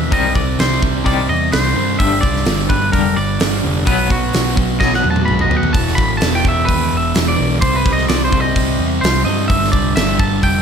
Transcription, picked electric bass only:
0.12 0.32 C2 loud
0.35 0.55 C2 medium
0.58 0.78 C2 medium
0.83 1.02 C2 medium
1.06 1.26 C2 medium
1.29 1.49 E2 medium
1.53 1.72 C2 medium
1.76 1.96 G2 medium
2.00 2.19 G1 loud
2.23 2.43 C2 medium
2.46 2.66 G1 medium
2.70 2.89 G1 medium
2.94 3.13 F1 medium
3.17 3.36 G1 loud
3.41 3.60 G1 medium
3.65 3.84 F1 medium
3.87 4.07 B1 loud
4.10 4.30 B1 medium
4.34 4.54 B1 medium
4.57 4.77 B1 medium
4.81 5.00 B1 medium
5.04 5.24 E2 medium
5.29 5.48 B1 medium
5.51 5.71 D#2 medium
5.75 5.94 E1 medium
5.98 6.18 A1 medium
6.22 6.41 E1 medium
6.45 6.64 E1 medium
6.69 6.88 D#2 medium
6.93 7.12 E1 medium
7.16 7.35 E1 medium
7.39 7.58 B1 medium
7.62 7.81 C2 loud
7.86 8.05 C2 medium
8.09 8.28 C2 medium
8.33 8.52 C2 medium
8.56 8.75 C2 medium
8.79 8.98 E2 loud
9.03 9.22 C2 medium
9.26 9.51 G2 medium
9.50 9.69 G1 loud
9.73 9.92 C2 medium
9.96 10.15 G1 medium
10.20 10.39 G1 medium
10.43 10.62 F1 medium

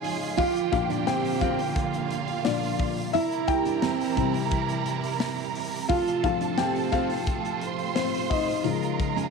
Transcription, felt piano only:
0.00 0.40 C#3 medium
0.00 0.40 C#4 medium
0.00 0.40 D#4 medium
0.00 0.40 C#5 loud
0.00 0.40 D#5 loud
0.38 0.71 F4 medium
0.38 0.70 F5 medium
0.72 1.72 A#2 medium
0.72 1.72 F3 medium
0.72 1.72 D4 medium
0.72 1.05 F4 medium
0.72 1.08 F5 loud
1.07 1.40 G4 medium
1.07 1.43 G5 loud
1.41 2.07 F4 medium
1.41 2.06 F5 loud
2.45 2.76 A#2 medium
2.45 2.77 F3 medium
2.45 3.11 D4 medium
2.45 3.16 D5 medium
3.13 3.46 E4 medium
3.13 3.49 E5 loud
3.48 4.83 G4 medium
3.48 4.82 G5 loud
4.16 5.85 C3 medium
4.16 5.85 G3 medium
4.16 5.86 E4 medium
5.89 6.22 F4 medium
5.89 6.21 F5 loud
6.23 8.62 F3 medium
6.23 8.62 A3 medium
6.23 7.96 C4 medium
6.23 6.57 F4 medium
6.23 6.59 F5 loud
6.58 6.91 G4 medium
6.58 6.94 G5 loud
6.92 7.93 F4 medium
6.92 7.99 F5 loud
7.95 8.05 C4 medium
7.95 8.03 C5 medium
8.30 8.96 D#4 medium
8.30 8.95 D#5 medium
8.65 9.30 C#3 medium
8.65 9.30 F3 medium
8.65 9.30 G#3 medium

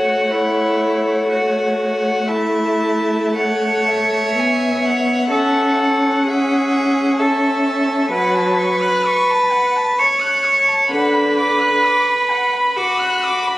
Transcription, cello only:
0.00 0.33 F#4 medium
0.31 1.29 E4 medium
1.30 2.29 F#4 medium
2.28 3.36 E4 medium
3.37 5.28 C#5 medium
5.31 6.25 A4 medium
6.27 7.21 G#4 medium
7.19 8.11 A4 medium
8.11 10.01 B4 loud
9.99 10.93 C#5 medium
10.91 12.78 B4 loud
12.77 13.58 F#4 medium

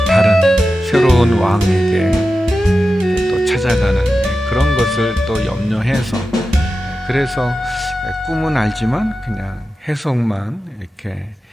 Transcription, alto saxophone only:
0.00 0.10 D5 loud
0.09 0.42 E5 loud
0.43 0.61 C#5 loud
0.60 0.93 A4 medium
0.94 1.13 F#4 loud
1.12 1.58 F4 medium
1.59 1.66 F4 medium
1.64 2.00 F#4 medium
1.99 2.49 E4 medium
2.51 3.04 G#4 loud
3.02 3.57 F#4 medium
3.55 4.10 B4 medium
4.08 4.24 C#5 medium
4.25 5.90 D5 loud
6.55 9.62 F#5 medium

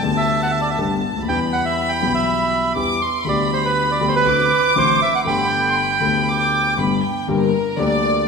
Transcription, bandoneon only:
0.17 0.41 E5 medium
0.42 0.51 F#5 medium
0.51 0.60 E5 medium
0.61 0.70 D5 soft
0.70 0.79 E5 soft
1.29 1.40 G5 medium
1.53 1.64 F#5 medium
1.66 1.91 E5 medium
1.89 2.13 G5 medium
2.15 2.73 E5 medium
3.29 3.51 D5 medium
3.53 3.64 C5 medium
3.65 3.90 B4 medium
3.91 4.09 D5 medium
4.08 4.15 C5 soft
4.16 4.74 B4 medium
4.78 5.01 C5 medium
5.02 5.14 E5 medium
5.15 5.21 F#5 medium
5.27 6.74 G5 medium

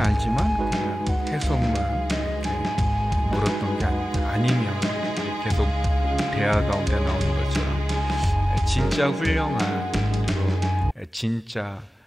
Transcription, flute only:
0.00 1.11 G#5 loud
1.09 1.44 F#5 loud
1.43 2.12 F5 loud
2.11 2.44 D#5 loud
2.45 3.83 G#5 loud
3.82 4.18 F#5 loud
4.16 4.57 F5 loud
4.83 5.19 D#5 loud
5.18 5.54 G#5 medium
5.52 6.56 F5 loud
6.54 6.87 D#5 medium
6.88 7.52 C#5 medium
7.89 8.88 G#5 loud
9.37 9.61 G#5 loud
9.59 10.28 F#5 loud
10.62 10.91 G#5 loud

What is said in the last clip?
알지만 그냥 해석만 이렇게 물었던 게 아닌가. 아니면 우리 계속 대화 가운데 나오는 것처럼 진짜 훌륭한 그리고 진짜